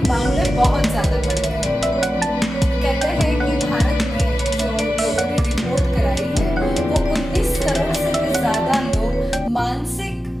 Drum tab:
CC |x-----------------------|------------------------|------------------------|------------------------|
HH |x-----x--x--x--x--xxxx--|x--x--x--x--x--x-----x--|x-----x--x--x--x--xxxx--|x--o--x--xxxx--x-----x--|
CP |------------x-----------|------------x-----------|------------x-----------|------------x-----------|
SD |------------o-----------|------------o-----------|------------o-----------|------------o-----------|

CC |------------------------|------------------------|
HH |x-----x--x--x--x--xxxx--|x--x--x--x--x--x-----x--|
CP |------------x-----------|------------x-----------|
SD |------------o-----------|------------o-----------|